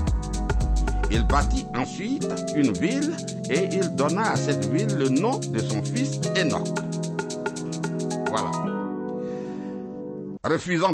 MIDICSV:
0, 0, Header, 1, 5, 480
1, 0, Start_track
1, 0, Tempo, 535714
1, 65, Time_signature, 4, 2, 24, 8
1, 9292, End_track
2, 0, Start_track
2, 0, Title_t, "Tine electric piano"
2, 0, Program_c, 0, 4
2, 1968, Note_on_c, 0, 53, 71
2, 1978, Note_on_c, 0, 60, 64
2, 1989, Note_on_c, 0, 67, 67
2, 1999, Note_on_c, 0, 69, 64
2, 2008, Note_on_c, 0, 75, 63
2, 2063, Note_off_c, 0, 75, 0
2, 2065, Note_on_c, 0, 76, 79
2, 2137, Control_c, 0, 64, 127
2, 3152, Note_off_c, 0, 53, 0
2, 3157, Note_off_c, 0, 60, 0
2, 3163, Note_off_c, 0, 67, 0
2, 3168, Note_off_c, 0, 69, 0
2, 3180, Note_on_c, 0, 53, 58
2, 3184, Note_on_c, 0, 60, 51
2, 3189, Note_off_c, 0, 76, 0
2, 3190, Note_on_c, 0, 67, 51
2, 3195, Note_on_c, 0, 69, 52
2, 3199, Note_on_c, 0, 76, 62
2, 3887, Note_on_c, 0, 49, 73
2, 3899, Note_on_c, 0, 61, 70
2, 3902, Note_off_c, 0, 53, 0
2, 3904, Note_off_c, 0, 60, 0
2, 3907, Note_off_c, 0, 67, 0
2, 3907, Note_on_c, 0, 65, 66
2, 3910, Note_off_c, 0, 69, 0
2, 3912, Note_off_c, 0, 76, 0
2, 3915, Control_c, 0, 64, 0
2, 3917, Note_on_c, 0, 72, 69
2, 3928, Note_on_c, 0, 75, 83
2, 4050, Control_c, 0, 64, 127
2, 5542, Note_off_c, 0, 49, 0
2, 5548, Note_off_c, 0, 61, 0
2, 5552, Note_off_c, 0, 65, 0
2, 5557, Note_off_c, 0, 72, 0
2, 5563, Note_off_c, 0, 75, 0
2, 5567, Note_on_c, 0, 52, 76
2, 5577, Note_on_c, 0, 59, 66
2, 5587, Note_on_c, 0, 66, 71
2, 5596, Control_c, 0, 64, 0
2, 5597, Note_on_c, 0, 68, 69
2, 5607, Note_on_c, 0, 75, 85
2, 5734, Control_c, 0, 64, 127
2, 6986, Note_off_c, 0, 52, 0
2, 6992, Note_off_c, 0, 59, 0
2, 6997, Note_off_c, 0, 66, 0
2, 7002, Note_off_c, 0, 68, 0
2, 7007, Note_off_c, 0, 75, 0
2, 7017, Note_on_c, 0, 52, 56
2, 7023, Note_on_c, 0, 59, 52
2, 7028, Note_on_c, 0, 66, 51
2, 7033, Note_on_c, 0, 68, 51
2, 7037, Note_on_c, 0, 75, 62
2, 7263, Note_off_c, 0, 75, 0
2, 7268, Note_on_c, 0, 80, 63
2, 7273, Note_on_c, 0, 75, 52
2, 7399, Note_off_c, 0, 80, 0
2, 7401, Note_off_c, 0, 75, 0
2, 7408, Note_on_c, 0, 82, 73
2, 7413, Note_on_c, 0, 76, 60
2, 7502, Note_off_c, 0, 82, 0
2, 7504, Note_off_c, 0, 76, 0
2, 7508, Note_on_c, 0, 83, 73
2, 7513, Note_on_c, 0, 78, 58
2, 7638, Note_off_c, 0, 83, 0
2, 7641, Note_off_c, 0, 78, 0
2, 7649, Note_on_c, 0, 87, 62
2, 7654, Note_on_c, 0, 82, 55
2, 7729, Note_on_c, 0, 55, 76
2, 7737, Note_off_c, 0, 66, 0
2, 7740, Note_on_c, 0, 62, 68
2, 7741, Note_off_c, 0, 52, 0
2, 7744, Note_off_c, 0, 59, 0
2, 7748, Note_on_c, 0, 66, 65
2, 7749, Note_off_c, 0, 68, 0
2, 7754, Control_c, 0, 64, 0
2, 7759, Note_on_c, 0, 69, 68
2, 7768, Note_on_c, 0, 71, 82
2, 7874, Note_off_c, 0, 87, 0
2, 7877, Note_off_c, 0, 82, 0
2, 7911, Control_c, 0, 64, 127
2, 9292, Note_off_c, 0, 55, 0
2, 9292, Note_off_c, 0, 62, 0
2, 9292, Note_off_c, 0, 66, 0
2, 9292, Note_off_c, 0, 69, 0
2, 9292, Note_off_c, 0, 71, 0
2, 9292, End_track
3, 0, Start_track
3, 0, Title_t, "Ambient pad"
3, 0, Program_c, 1, 92
3, 0, Note_on_c, 1, 59, 80
3, 63, Note_on_c, 1, 57, 81
3, 64, Note_on_c, 1, 50, 89
3, 64, Note_on_c, 1, 55, 79
3, 64, Note_on_c, 1, 66, 100
3, 1948, Note_off_c, 1, 59, 0
3, 1964, Note_off_c, 1, 57, 0
3, 1965, Note_off_c, 1, 50, 0
3, 1965, Note_off_c, 1, 55, 0
3, 1965, Note_off_c, 1, 66, 0
3, 1980, Note_on_c, 1, 48, 85
3, 1980, Note_on_c, 1, 64, 73
3, 1981, Note_on_c, 1, 55, 76
3, 1981, Note_on_c, 1, 65, 92
3, 1982, Note_on_c, 1, 57, 72
3, 3883, Note_off_c, 1, 48, 0
3, 3883, Note_off_c, 1, 55, 0
3, 3883, Note_off_c, 1, 64, 0
3, 3884, Note_off_c, 1, 57, 0
3, 3903, Note_on_c, 1, 49, 81
3, 3903, Note_on_c, 1, 56, 73
3, 3903, Note_on_c, 1, 63, 76
3, 3904, Note_on_c, 1, 72, 77
3, 5547, Note_off_c, 1, 65, 0
3, 5567, Note_off_c, 1, 49, 0
3, 5567, Note_off_c, 1, 72, 0
3, 5582, Note_on_c, 1, 59, 74
3, 5582, Note_on_c, 1, 66, 88
3, 5583, Note_on_c, 1, 52, 85
3, 7708, Note_off_c, 1, 56, 0
3, 7708, Note_off_c, 1, 63, 0
3, 7722, Note_off_c, 1, 52, 0
3, 7743, Note_on_c, 1, 50, 82
3, 7744, Note_on_c, 1, 55, 76
3, 7744, Note_on_c, 1, 57, 73
3, 9292, Note_off_c, 1, 50, 0
3, 9292, Note_off_c, 1, 55, 0
3, 9292, Note_off_c, 1, 57, 0
3, 9292, Note_off_c, 1, 59, 0
3, 9292, Note_off_c, 1, 66, 0
3, 9292, End_track
4, 0, Start_track
4, 0, Title_t, "Log drum bass"
4, 0, Program_c, 2, 39
4, 65, Note_on_c, 2, 31, 100
4, 408, Note_off_c, 2, 31, 0
4, 444, Note_on_c, 2, 31, 98
4, 752, Note_off_c, 2, 31, 0
4, 783, Note_on_c, 2, 31, 107
4, 1001, Note_off_c, 2, 31, 0
4, 1163, Note_on_c, 2, 35, 96
4, 1255, Note_off_c, 2, 35, 0
4, 1264, Note_on_c, 2, 33, 96
4, 1390, Note_off_c, 2, 33, 0
4, 9292, End_track
5, 0, Start_track
5, 0, Title_t, "Drums"
5, 65, Note_on_c, 9, 36, 127
5, 67, Note_on_c, 9, 82, 79
5, 155, Note_off_c, 9, 36, 0
5, 156, Note_off_c, 9, 82, 0
5, 205, Note_on_c, 9, 82, 56
5, 295, Note_off_c, 9, 82, 0
5, 302, Note_on_c, 9, 82, 94
5, 304, Note_on_c, 9, 63, 64
5, 391, Note_off_c, 9, 82, 0
5, 394, Note_off_c, 9, 63, 0
5, 445, Note_on_c, 9, 36, 103
5, 445, Note_on_c, 9, 37, 95
5, 446, Note_on_c, 9, 82, 54
5, 534, Note_off_c, 9, 36, 0
5, 534, Note_off_c, 9, 37, 0
5, 535, Note_off_c, 9, 82, 0
5, 541, Note_on_c, 9, 82, 68
5, 544, Note_on_c, 9, 36, 102
5, 548, Note_on_c, 9, 64, 72
5, 631, Note_off_c, 9, 82, 0
5, 634, Note_off_c, 9, 36, 0
5, 638, Note_off_c, 9, 64, 0
5, 685, Note_on_c, 9, 82, 56
5, 774, Note_off_c, 9, 82, 0
5, 785, Note_on_c, 9, 37, 91
5, 786, Note_on_c, 9, 82, 89
5, 875, Note_off_c, 9, 37, 0
5, 875, Note_off_c, 9, 82, 0
5, 926, Note_on_c, 9, 37, 91
5, 930, Note_on_c, 9, 82, 49
5, 1016, Note_off_c, 9, 37, 0
5, 1019, Note_off_c, 9, 82, 0
5, 1019, Note_on_c, 9, 82, 86
5, 1024, Note_on_c, 9, 36, 123
5, 1028, Note_on_c, 9, 64, 84
5, 1109, Note_off_c, 9, 82, 0
5, 1113, Note_off_c, 9, 36, 0
5, 1117, Note_off_c, 9, 64, 0
5, 1162, Note_on_c, 9, 37, 89
5, 1163, Note_on_c, 9, 82, 54
5, 1167, Note_on_c, 9, 63, 92
5, 1252, Note_off_c, 9, 37, 0
5, 1253, Note_off_c, 9, 82, 0
5, 1256, Note_off_c, 9, 63, 0
5, 1264, Note_on_c, 9, 82, 91
5, 1266, Note_on_c, 9, 63, 75
5, 1354, Note_off_c, 9, 82, 0
5, 1355, Note_off_c, 9, 63, 0
5, 1403, Note_on_c, 9, 82, 51
5, 1493, Note_off_c, 9, 82, 0
5, 1984, Note_on_c, 9, 82, 73
5, 2074, Note_off_c, 9, 82, 0
5, 2124, Note_on_c, 9, 82, 53
5, 2213, Note_off_c, 9, 82, 0
5, 2221, Note_on_c, 9, 82, 85
5, 2310, Note_off_c, 9, 82, 0
5, 2366, Note_on_c, 9, 82, 49
5, 2455, Note_off_c, 9, 82, 0
5, 2461, Note_on_c, 9, 82, 58
5, 2551, Note_off_c, 9, 82, 0
5, 2604, Note_on_c, 9, 82, 53
5, 2694, Note_off_c, 9, 82, 0
5, 2705, Note_on_c, 9, 82, 81
5, 2795, Note_off_c, 9, 82, 0
5, 2849, Note_on_c, 9, 82, 43
5, 2939, Note_off_c, 9, 82, 0
5, 2939, Note_on_c, 9, 82, 82
5, 3028, Note_off_c, 9, 82, 0
5, 3083, Note_on_c, 9, 82, 47
5, 3173, Note_off_c, 9, 82, 0
5, 3184, Note_on_c, 9, 82, 88
5, 3273, Note_off_c, 9, 82, 0
5, 3325, Note_on_c, 9, 82, 48
5, 3414, Note_off_c, 9, 82, 0
5, 3424, Note_on_c, 9, 82, 81
5, 3514, Note_off_c, 9, 82, 0
5, 3568, Note_on_c, 9, 82, 52
5, 3657, Note_off_c, 9, 82, 0
5, 3664, Note_on_c, 9, 82, 103
5, 3754, Note_off_c, 9, 82, 0
5, 3804, Note_on_c, 9, 82, 57
5, 3894, Note_off_c, 9, 82, 0
5, 3907, Note_on_c, 9, 82, 75
5, 3997, Note_off_c, 9, 82, 0
5, 4045, Note_on_c, 9, 82, 51
5, 4134, Note_off_c, 9, 82, 0
5, 4142, Note_on_c, 9, 82, 83
5, 4232, Note_off_c, 9, 82, 0
5, 4287, Note_on_c, 9, 82, 52
5, 4377, Note_off_c, 9, 82, 0
5, 4382, Note_on_c, 9, 82, 61
5, 4472, Note_off_c, 9, 82, 0
5, 4524, Note_on_c, 9, 82, 54
5, 4614, Note_off_c, 9, 82, 0
5, 4626, Note_on_c, 9, 82, 80
5, 4715, Note_off_c, 9, 82, 0
5, 4770, Note_on_c, 9, 82, 43
5, 4859, Note_off_c, 9, 82, 0
5, 4859, Note_on_c, 9, 82, 86
5, 4949, Note_off_c, 9, 82, 0
5, 5003, Note_on_c, 9, 82, 50
5, 5092, Note_off_c, 9, 82, 0
5, 5103, Note_on_c, 9, 82, 85
5, 5192, Note_off_c, 9, 82, 0
5, 5243, Note_on_c, 9, 82, 49
5, 5333, Note_off_c, 9, 82, 0
5, 5343, Note_on_c, 9, 82, 80
5, 5433, Note_off_c, 9, 82, 0
5, 5485, Note_on_c, 9, 82, 48
5, 5574, Note_off_c, 9, 82, 0
5, 5582, Note_on_c, 9, 82, 107
5, 5672, Note_off_c, 9, 82, 0
5, 5721, Note_on_c, 9, 82, 55
5, 5810, Note_off_c, 9, 82, 0
5, 5824, Note_on_c, 9, 82, 75
5, 5913, Note_off_c, 9, 82, 0
5, 5962, Note_on_c, 9, 82, 52
5, 6052, Note_off_c, 9, 82, 0
5, 6060, Note_on_c, 9, 82, 84
5, 6065, Note_on_c, 9, 37, 77
5, 6149, Note_off_c, 9, 82, 0
5, 6155, Note_off_c, 9, 37, 0
5, 6204, Note_on_c, 9, 82, 53
5, 6294, Note_off_c, 9, 82, 0
5, 6300, Note_on_c, 9, 82, 61
5, 6390, Note_off_c, 9, 82, 0
5, 6441, Note_on_c, 9, 37, 75
5, 6444, Note_on_c, 9, 82, 54
5, 6531, Note_off_c, 9, 37, 0
5, 6533, Note_off_c, 9, 82, 0
5, 6543, Note_on_c, 9, 82, 81
5, 6633, Note_off_c, 9, 82, 0
5, 6684, Note_on_c, 9, 37, 87
5, 6688, Note_on_c, 9, 82, 44
5, 6774, Note_off_c, 9, 37, 0
5, 6777, Note_off_c, 9, 82, 0
5, 6778, Note_on_c, 9, 82, 86
5, 6867, Note_off_c, 9, 82, 0
5, 6922, Note_on_c, 9, 82, 47
5, 7012, Note_off_c, 9, 82, 0
5, 7022, Note_on_c, 9, 82, 81
5, 7024, Note_on_c, 9, 37, 85
5, 7112, Note_off_c, 9, 82, 0
5, 7114, Note_off_c, 9, 37, 0
5, 7163, Note_on_c, 9, 82, 50
5, 7252, Note_off_c, 9, 82, 0
5, 7263, Note_on_c, 9, 82, 85
5, 7353, Note_off_c, 9, 82, 0
5, 7405, Note_on_c, 9, 37, 93
5, 7405, Note_on_c, 9, 82, 50
5, 7495, Note_off_c, 9, 37, 0
5, 7495, Note_off_c, 9, 82, 0
5, 7502, Note_on_c, 9, 82, 108
5, 7592, Note_off_c, 9, 82, 0
5, 7642, Note_on_c, 9, 82, 57
5, 7731, Note_off_c, 9, 82, 0
5, 9292, End_track
0, 0, End_of_file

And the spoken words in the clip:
Il bâtit ensuite une ville et il donna à cette ville le nom de son fils Enoch. Voilà. Refusant